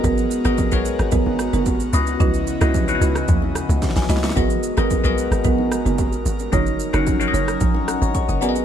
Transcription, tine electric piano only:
\new Staff \with { instrumentName = "Tine electric piano" } { \time 4/4 \key gis \minor \tempo 4 = 111 << { r1 | r2. r16 <b' gis''>16 <dis'' b''>16 <e'' cis'''>16~ | <e'' cis'''>16 r2. r8. | r2 r8 <ais' fis''>16 <cis'' ais''>16 cis'''16 <fis'' dis'''>8 r16 | } \\ { <b fis' gis' ais' dis''>8 r16 <b fis' gis' ais' dis''>8 <b fis' gis' ais' cis''>4. r8. <cis' e' fis' b' dis''>8~ | <cis' e' fis' b' dis''>8 r16 <cis' e' fis' b' dis''>8 <cis' dis' e' fis' b' fis''>4. r4 r16 | <b fis' gis' ais' dis''>8 r16 <b fis' gis' ais' dis''>8 <b fis' gis' ais' dis''>4. r4 r16 | <cis' dis' fis' ais' dis''>8 r16 <cis' dis' fis' ais' fis''>8 <cis' dis' fis' ais' cis'' dis''>4. r8. <b fis' gis' ais' d'' dis''>8 | } >> }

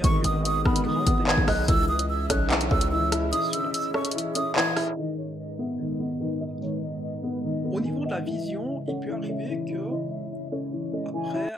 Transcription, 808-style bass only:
\new Staff \with { instrumentName = "808-style bass" } { \clef bass \time 4/4 \key gis \minor \tempo 4 = 146 gis,,8 gis,,4 gis,,8 r8 gis,,8. gis,,16 b,,8 | cis,4. b,,4 cis,4. | r1 | r1 |
r1 | r1 | r1 | }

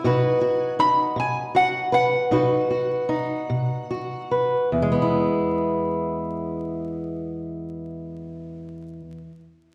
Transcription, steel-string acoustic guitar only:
\new Staff \with { instrumentName = "Steel-string acoustic guitar" } { \time 12/8 \key e \major \tempo 4. = 48 << { <dis' fis' b'>8 fis'8 dis'4 fis'8 b'8 <dis' fis' b'>8 fis'8 dis'4 fis'8 b'8 | <gis b e'>1. | } \\ { b,4 r8 b,4 r8 b,4 r8 b,4 r8 | e,1. | } >> }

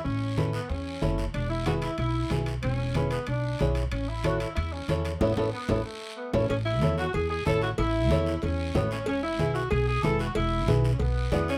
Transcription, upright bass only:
\new Staff \with { instrumentName = "Upright bass" } { \clef bass \time 4/4 \key a \major \tempo 4 = 186 a,,2 e,4 fis,,4 | e,,2 b,,4 b,,4 | e,,2 b,,4 b,,4 | a,,2 e,4 e,4 |
a,,8 a,,8 r8 a,,8 r4. a,,8 | a,,4 e,4 e,4 a,,4 | a,,4 e,4 e,4 a,,4 | e,,4 b,,4 b,,4 e,,4 |
e,,4 b,,4 b,,4 e,4 | }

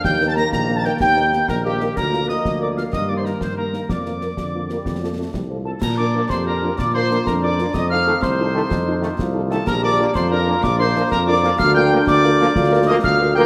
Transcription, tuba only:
\new Staff \with { instrumentName = "Tuba" } { \clef bass \time 6/8 \key bes \major \tempo 4. = 125 ees,4. bes,,4. | ees,4. bes,,4. | d,4. d,4. | g,4. g,4. |
f,4. f,4. | f,4. c,4. | bes,4. f,4. | bes,4. f,4. |
f,4. c,4. | f,4. c,4. | bes,,4. f,4. | bes,,4. f,4. |
d,4. d,4. | d,4. d,4. | }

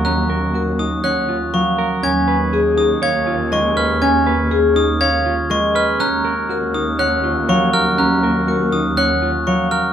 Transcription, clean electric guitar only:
\new Staff \with { instrumentName = "Clean electric guitar" } { \time 4/4 \key ees \minor \tempo 4 = 121 des'8 bes'8 ges'8 ees'8 des''8 f'8 r8 bes'8 | des'8 ces''8 aes'8 ees'8 des''8 f'8 r8 ces''8 | des'8 ces''8 aes'8 ees'8 des''8 f'8 r8 ces''8 | des'8 bes'8 ges'8 ees'8 des''8 f'8 des''8 bes'8 |
des'8 bes'8 ges'8 ees'8 des''8 f'8 des''8 bes'8 | }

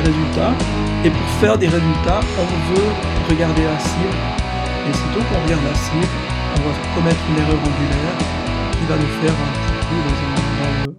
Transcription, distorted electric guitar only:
\new Staff \with { instrumentName = "Distorted electric guitar" } { \clef bass \time 4/4 \key e \major \tempo 4 = 111 <e, b, e>4 <gis, dis gis>4 <e, b, e>8 r8 <e b e'>4 | <e, b, e>8 <e, b, e>8 <e, b, e>8 <e, b, e>8 <e, b, e>8 <e, b, e>8 <e, b, e>8 <e, b, e>8 | <b, fis b>8 <b, fis b>8 <b, fis b>8 <b, fis b>8 <b, fis b>8 <b, fis b>8 <b, fis b>8 <b, fis b>8 | <e, b, e>8 <e, b, e>8 <e, b, e>8 <e, b, e>8 <e, b, e>8 <e, b, e>8 <e, b, e>8 <e, b, e>8 |
<a, e a>8 <a, e a>8 <a, e a>8 <a, e a>8 <a, e a>8 <a, e a>8 <a, e a>8 <a, e a>8 | }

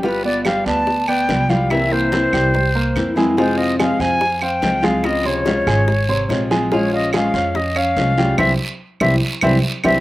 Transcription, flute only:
\new Staff \with { instrumentName = "Flute" } { \time 4/4 \key c \phrygian \tempo 4 = 144 b'8 d''8 f''8 a''4 g''4 f''8 | e''8 c''2. r8 | c''8 ees''8 f''8 aes''8~ \tuplet 3/2 { aes''8 aes''16 g''8.~ } g''8 f''8 | ees''8 des''2. r8 |
des''8 ees''8 f''4 ees''8 f''4. | e''8 r4 e''8 r8 e''8 r8 e''8 | }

